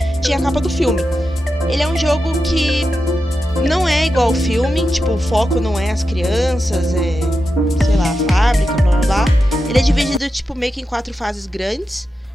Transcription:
0.00 analog synth bass D2, analog synth pad F3 C4 A4 E5, string machine D5, synth pluck E5, shaker
0.14 shaker
0.25 synth pluck B4
0.38 synth stab C4 E4 F4, shaker
0.49 shaker
0.63 shaker
0.87 synth stab E4 F4 C5, shaker
0.98 synth pluck C5, shaker
1.11 synth stab E4 F4 C5, shaker
1.36 shaker
1.47 synth pluck D5, shaker
1.60 synth stab E4 F4 C5, shaker
1.85 shaker
1.95 synth pluck E5, shaker
2.09 shaker
2.33 synth stab E4 F4 C5, shaker
2.44 shaker
2.58 shaker
2.68 synth pluck C5
2.82 synth stab E4 F4 C5, shaker
2.93 synth pluck C5, shaker
3.06 synth stab E4 F4 C5, shaker
3.31 shaker
3.42 shaker
3.55 synth stab E4 F4 C5, shaker
3.66 synth pluck D5
3.80 shaker
3.90 synth pluck E5, shaker
4.04 shaker
4.15 synth pluck B4
4.28 synth stab C4 E4 F4, shaker
4.39 shaker
4.53 shaker
4.63 synth pluck C5
4.77 synth stab E4 F4 C5, shaker
4.88 shaker
5.01 synth stab E4 F4 C5, shaker
5.26 shaker
5.37 shaker
5.50 synth stab E4 F4 C5, shaker
5.75 shaker
5.86 shaker
6.00 shaker
6.23 synth stab E4 F4 C5, shaker
6.34 shaker
6.48 shaker
6.72 synth stab E4 F4 C5, shaker
6.83 shaker
6.96 synth stab E4 F4 C5, shaker
7.21 synth stab E4 F4 E5, shaker
7.32 shaker
7.46 shaker
7.56 synth stab D4 D#4 A#4
7.70 shaker
7.80 analog synth bass C2, analog synth pad D#3 G4 A#4 D6, synth stab D4 D#4 A#4, synth pluck D5, kick, closed hi-hat, crash, shaker
7.94 snare, low conga
8.05 synth pluck F5, closed hi-hat, open hi-hat, low conga, shaker
8.18 synth stab D4 D#4 A#4, closed hi-hat, shaker
8.29 finger snap, kick, snare, closed hi-hat, open hi-hat, shaker
8.43 snare
8.54 analog synth bass G1, synth pluck D#5, snare, closed hi-hat, open hi-hat, shaker
8.67 synth stab D4 D#4 A#4, closed hi-hat, shaker
8.78 synth pluck D5, kick, closed hi-hat, shaker
8.92 synth stab D4 D#4 A#4, closed hi-hat
9.02 analog synth bass G1, synth pluck C5, closed hi-hat, open hi-hat, high conga, shaker
9.16 analog synth bass A#1, synth stab D4 D#4 D5, closed hi-hat, shaker
9.27 finger snap, kick, snare, closed hi-hat, shaker
9.41 snare, closed hi-hat
9.51 synth stab D4 D#4 A#4, snare, closed hi-hat, open hi-hat, shaker
9.65 snare, closed hi-hat, shaker
9.76 analog synth bass C2, synth pluck F5, kick, closed hi-hat, shaker
9.89 snare, low conga
10.00 synth pluck D#5, snare, closed hi-hat, open hi-hat, shaker
10.14 synth stab C4 D#4, snare

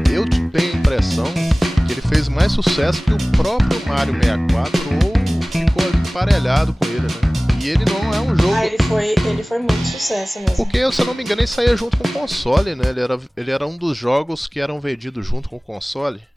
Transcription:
0.05 slap bass E2, kick, closed hi-hat
0.32 slap bass E2, kick, closed hi-hat
0.58 snare, closed hi-hat
0.73 slap bass E2
0.84 kick, closed hi-hat
0.99 slap bass F#2, kick
1.11 slap bass E2, closed hi-hat
1.24 snare
1.36 slap bass E3, open hi-hat
1.51 kick
1.62 muted slap bass stroke, snare, closed hi-hat
1.77 slap bass E2, kick
1.88 snare, closed hi-hat
2.04 slap bass A#1
2.14 slap bass B1, kick, closed hi-hat
2.40 slap bass B1, kick, closed hi-hat
2.67 snare, closed hi-hat
2.82 slap bass D#2
2.93 snare, closed hi-hat
3.07 slap bass D#2, kick
3.19 slap bass B1, closed hi-hat
3.33 kick, snare
3.45 closed hi-hat
3.60 slap bass B1, kick
3.71 snare, closed hi-hat
3.86 slap bass D2
3.97 slap bass D2, snare, closed hi-hat
4.12 slap bass D#2
4.23 slap bass E2, kick, closed hi-hat
4.49 slap bass E2, kick, closed hi-hat
4.64 snare
4.74 snare, closed hi-hat
4.91 slap bass E2
5.01 kick, closed hi-hat
5.15 slap bass F#2, kick
5.26 slap bass E2, closed hi-hat
5.41 snare
5.52 slap bass E3, closed hi-hat
5.68 kick
5.79 muted slap bass stroke, snare, closed hi-hat
5.94 slap bass E2, kick
6.04 snare, closed hi-hat
6.21 slap bass A#1
6.30 slap bass B1, kick, closed hi-hat
6.56 slap bass B1, kick, closed hi-hat
6.82 snare, closed hi-hat
6.98 slap bass D#2
7.09 snare, closed hi-hat
7.23 slap bass D#2, kick
7.35 slap bass B1, closed hi-hat
7.49 kick, snare
7.61 closed hi-hat
7.75 slap bass B1, kick
7.87 snare, closed hi-hat
8.02 slap bass D2
8.12 slap bass D2, snare, closed hi-hat
8.28 slap bass D#2
8.39 slap bass E1, kick, snare, crash
8.80 slap bass E1, kick, snare
9.17 slap bass E1, kick, snare
9.69 slap bass E1, kick, snare, crash
10.47 kick, closed hi-hat
10.74 kick, closed hi-hat
10.89 snare
10.99 snare, closed hi-hat
11.26 snare, closed hi-hat
11.40 kick
11.52 closed hi-hat
11.66 kick, snare
11.78 closed hi-hat
11.93 kick
12.04 snare, closed hi-hat
12.30 snare, closed hi-hat
12.57 kick, closed hi-hat
12.83 kick, closed hi-hat

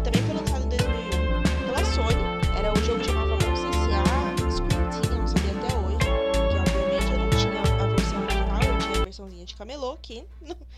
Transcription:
Already playing: analog polysynth G3 C#4 E4 A4
0.00 analog synth bass A1
0.14 analog synth bass A2, snare, closed hi-hat
0.31 analog polysynth G3 C#4 E4 A4
0.47 analog synth bass C#2, kick, closed hi-hat
0.63 analog synth bass C#2
0.79 analog synth bass D2, analog polysynth F3 C4 D4 A4, lead electric guitar C5, kick, closed hi-hat
1.12 analog synth bass D2, closed hi-hat
1.28 analog synth bass A1, analog polysynth F3 C4 D4 C5
1.45 analog synth bass D2, snare, closed hi-hat
1.77 analog synth bass D2, analog polysynth F3 C4 D4 A4, lead electric guitar A4, closed hi-hat
1.94 analog synth bass D2
2.10 analog synth bass D1, analog polysynth F3 C4 D4 A4, kick, closed hi-hat
2.43 analog synth bass D1, analog polysynth F3 C4 D4 A4, kick, closed hi-hat
2.59 analog synth bass D1
2.75 analog synth bass D2, snare, closed hi-hat
2.92 analog polysynth F3 C4 D4 A4
3.01 lead electric guitar A4
3.08 analog synth bass D2, lead electric guitar G4, closed hi-hat
3.24 analog synth bass D2
3.40 analog synth bass D2, analog polysynth F3 C4 D4 A4, lead electric guitar F4, kick, closed hi-hat
3.73 analog synth bass D2, closed hi-hat
3.90 analog synth bass D2, analog polysynth F3 C4 D4 C5
4.05 analog synth bass D2, snare, closed hi-hat
4.37 analog synth bass D2, analog polysynth F3 C4 D4 A4, kick, closed hi-hat
4.55 analog synth bass D1
4.70 analog synth bass D2, analog polysynth F3 C4 D4 A4, kick, closed hi-hat
5.03 analog synth bass D2, analog polysynth F3 C4 D4 A4, kick, closed hi-hat
5.20 analog synth bass A1
5.36 analog synth bass D2, snare, closed hi-hat
5.52 analog polysynth F3 C4 D4 A4
5.69 analog synth bass D2, kick, closed hi-hat
5.85 analog synth bass D2
6.01 analog synth bass A1, analog polysynth G3 C#4 E4 A4, lead electric guitar C#5, kick, closed hi-hat
6.34 analog synth bass A1, closed hi-hat
6.50 analog synth bass E2, analog polysynth G3 C#4 E4 C#5
6.66 analog synth bass A1, snare, closed hi-hat
6.99 analog synth bass A1, analog polysynth G3 C#4 E4 A4, lead electric guitar A4, closed hi-hat
7.15 analog synth bass A1
7.32 analog synth bass A2, analog polysynth G3 C#4 E4 A4, kick, closed hi-hat
7.64 analog synth bass A2, analog polysynth G3 C#4 E4 A4, kick, closed hi-hat
7.81 analog synth bass A2
7.97 analog synth bass A1, snare, closed hi-hat
8.13 analog polysynth G3 C#4 E4 A4
8.29 analog synth bass A1, lead electric guitar G4, closed hi-hat
8.46 analog synth bass A1
8.62 analog synth bass A1, analog polysynth G3 C#4 E4 A4, lead electric guitar A4, kick, closed hi-hat
8.79 snare
8.94 analog synth bass A1, closed hi-hat

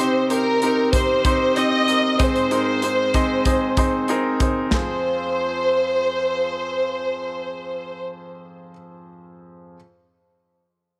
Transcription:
Already playing: grand piano C3, french horn section C3 C4 D#4 G4, violin section C5
0.00 grand piano C4 D#4 G4 C5
0.30 grand piano C4 D#4 G4 C5, violin section A#4, closed hi-hat
0.62 grand piano C4 D#4 G4 A#4, closed hi-hat
0.93 grand piano C4 D#4 G4 C5, violin section C5, kick, closed hi-hat
1.25 grand piano C4 D#4 G4 C5, kick, closed hi-hat
1.56 grand piano C4 D#4 G4 D#5, violin section D#5, closed hi-hat
1.88 grand piano C4 D#4 G4 A#4, closed hi-hat
2.18 grand piano G#2 C4 D#4 G#4 C5, french horn section G#3, violin section C5, kick, closed hi-hat
2.36 closed hi-hat
2.51 grand piano C4 D#4 G#4 A#4, closed hi-hat
2.82 grand piano C4 D#4 G#4 C5, closed hi-hat
3.14 grand piano C4 D#4 G#4 D#5, kick, closed hi-hat
3.45 grand piano C4 D#4 G#4 C5, kick, closed hi-hat
3.77 grand piano C4 D#4 G#4 C5, kick, closed hi-hat
4.08 grand piano C4 D#4 G#4 A#4, closed hi-hat
4.40 grand piano C4 D#4 G#4 C5, kick, closed hi-hat
4.70 grand piano F2 C4 F4 G#4, french horn section F3 F4 G#4 C5, violin section C5, kick, snare, splash
4.74 grand piano C5

